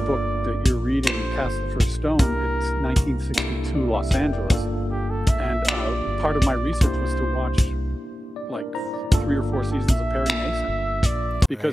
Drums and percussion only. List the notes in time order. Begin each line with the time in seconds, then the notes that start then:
0.65 kick, closed hi-hat
1.03 finger snap, closed hi-hat
1.80 kick, closed hi-hat
2.19 kick, closed hi-hat
2.96 kick, closed hi-hat
3.34 finger snap, closed hi-hat
4.11 kick, closed hi-hat
4.50 kick, closed hi-hat
5.27 kick, closed hi-hat
5.65 finger snap, closed hi-hat
6.42 kick, closed hi-hat
6.81 kick, closed hi-hat
7.58 kick, closed hi-hat
9.12 kick, closed hi-hat
9.88 kick, closed hi-hat
10.26 finger snap, closed hi-hat
11.03 kick, closed hi-hat
11.42 kick, closed hi-hat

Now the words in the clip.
book that you're reading, Cast the First Stone, it's 1962 Los Angeles, and uh, part of my research was to watch like three or four seasons of Perry Mason because